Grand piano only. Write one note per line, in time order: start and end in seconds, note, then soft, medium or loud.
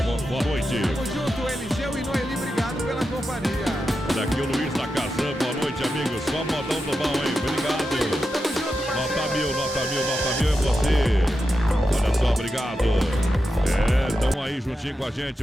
0.00 0.28 E5 medium
0.40 1.19 D5 medium
1.27 1.58 E5 medium
1.71 2.02 D5 medium
2.14 2.71 C5 medium
2.79 3.37 A#4 medium
3.45 3.76 C5 medium
3.88 4.30 A4 medium
4.32 4.63 C5 medium
4.75 5.17 A4 medium
5.19 5.49 C5 medium
5.62 6.04 A4 medium
6.06 6.36 C5 medium
6.49 6.91 A4 medium
6.93 7.23 C5 loud
7.36 7.67 C5 loud
7.79 8.10 C5 loud
8.23 8.54 C5 loud
8.66 8.87 C5 loud
8.88 9.08 C5 loud
9.10 9.30 C5 loud
9.32 9.52 C5 loud
9.53 9.73 C5 loud
9.75 9.95 C5 loud
9.97 10.17 C5 loud
10.19 10.39 C5 loud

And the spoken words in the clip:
Boa, boa noite. Tamo junto, Eliseu e Noeli, obrigado pela companhia. Olha aqui o Luiz da Kazan. Boa noite, amigo. Só modão do bom, hein? Obrigado. Luiz, tamo junto, parceiro. Nota mil, nota mil, nota mil é você. Olha só, obrigado. É, tamo aí juntinho com a gente.